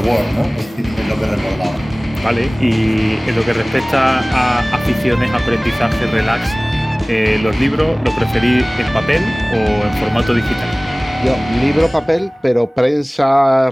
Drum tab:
CC |----------------|----------------|x---x---x---x---|x---x---x---x---|
HH |o-o-o-o-o-o-o-o-|o-o-o-o---------|----------------|----------------|
SD |----o-------o---|----o---oooooooo|----o-------o---|----o-------o---|
BD |oooo--oooooo-ooo|o-o--oo---------|o-o-o-o-o-o-o-o-|o-o-o-o-o-o-o-o-|

CC |x---x---x---x---|x---x---x-------|
HH |----------------|----------------|
SD |----o-------o---|----o-----------|
BD |o-o-o-o-o-o-o-o-|o-o-o-o-o-------|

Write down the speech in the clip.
Word, ¿no? es lo que recordaba. Vale, y en lo que respecta a aficiones, aprendizaje, relax, eh, ¿los libros lo preferís en papel o en formato digital? Yo, libro, papel, pero prensa,